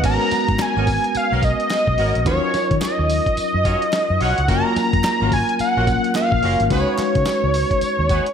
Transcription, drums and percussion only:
0.04 kick, closed hi-hat, crash, tambourine
0.31 snare, closed hi-hat, tambourine
0.48 kick, closed hi-hat
0.59 snare, clap, closed hi-hat, tambourine
0.87 kick, open hi-hat, tambourine
1.04 closed hi-hat
1.15 closed hi-hat, tambourine
1.43 kick, closed hi-hat, tambourine
1.60 closed hi-hat
1.70 snare, clap, closed hi-hat, tambourine
1.87 kick
1.98 open hi-hat
2.15 closed hi-hat
2.26 kick, closed hi-hat, tambourine
2.54 snare, closed hi-hat, tambourine
2.71 kick, closed hi-hat
2.82 snare, clap, closed hi-hat, tambourine
3.09 open hi-hat, tambourine
3.26 kick, closed hi-hat
3.37 closed hi-hat, tambourine
3.65 kick, closed hi-hat, tambourine
3.82 closed hi-hat
3.93 snare, clap, closed hi-hat, tambourine
4.21 open hi-hat
4.38 closed hi-hat
4.48 kick, closed hi-hat, tambourine
4.76 snare, closed hi-hat, tambourine
4.93 kick, closed hi-hat
5.04 snare, clap, closed hi-hat, tambourine
5.32 kick, open hi-hat, tambourine
5.49 closed hi-hat
5.59 closed hi-hat, tambourine
5.87 kick, closed hi-hat, tambourine
6.04 closed hi-hat
6.15 snare, clap, closed hi-hat, tambourine
6.32 kick
6.43 open hi-hat
6.60 closed hi-hat
6.70 kick, closed hi-hat, tambourine
6.98 snare, clap, closed hi-hat, tambourine
7.15 kick, closed hi-hat
7.26 snare, clap, closed hi-hat, tambourine
7.54 open hi-hat, tambourine
7.71 kick, closed hi-hat
7.81 closed hi-hat, tambourine
8.09 kick, closed hi-hat, tambourine
8.26 closed hi-hat

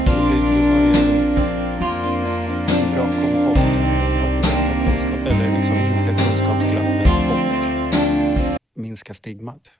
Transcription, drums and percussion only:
0.06 kick, ride
0.51 ride
0.94 snare, ride, tambourine
1.37 kick, ride
1.81 ride
2.25 ride
2.68 snare, ride, tambourine
3.12 ride
3.56 kick, ride
4.00 ride
4.43 snare, ride, tambourine
4.87 kick, ride
5.30 ride
5.74 ride
6.18 snare, ride, tambourine
6.62 ride
7.05 kick, ride
7.49 ride
7.92 snare, ride, tambourine
8.36 kick, ride

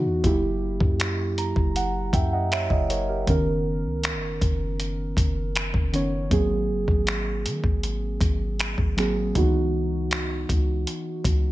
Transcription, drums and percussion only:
0.24 kick, closed hi-hat
0.80 kick
1.00 finger snap, closed hi-hat
1.38 closed hi-hat
1.56 kick
1.76 closed hi-hat
2.13 kick, closed hi-hat
2.52 finger snap, closed hi-hat
2.70 kick
2.90 closed hi-hat
3.27 kick, closed hi-hat
4.03 finger snap, closed hi-hat
4.41 kick, closed hi-hat
4.80 closed hi-hat
5.17 kick, closed hi-hat
5.55 finger snap, closed hi-hat
5.74 kick
5.94 closed hi-hat
6.31 kick, closed hi-hat
6.88 kick
7.07 finger snap, closed hi-hat
7.46 closed hi-hat
7.64 kick
7.83 closed hi-hat
8.21 kick, closed hi-hat
8.59 finger snap, closed hi-hat
8.78 kick
8.98 finger snap, closed hi-hat
9.35 kick, closed hi-hat
10.11 finger snap, closed hi-hat
10.49 kick, closed hi-hat
10.87 closed hi-hat
11.24 kick, closed hi-hat

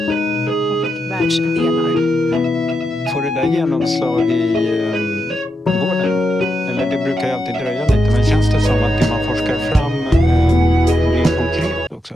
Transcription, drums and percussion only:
7.89 kick, closed hi-hat
8.26 snare, closed hi-hat
8.63 closed hi-hat
9.01 snare, closed hi-hat
9.38 closed hi-hat
9.75 kick, closed hi-hat
10.12 kick, closed hi-hat
10.49 closed hi-hat
10.87 closed hi-hat
11.25 snare, closed hi-hat
11.61 snare, closed hi-hat

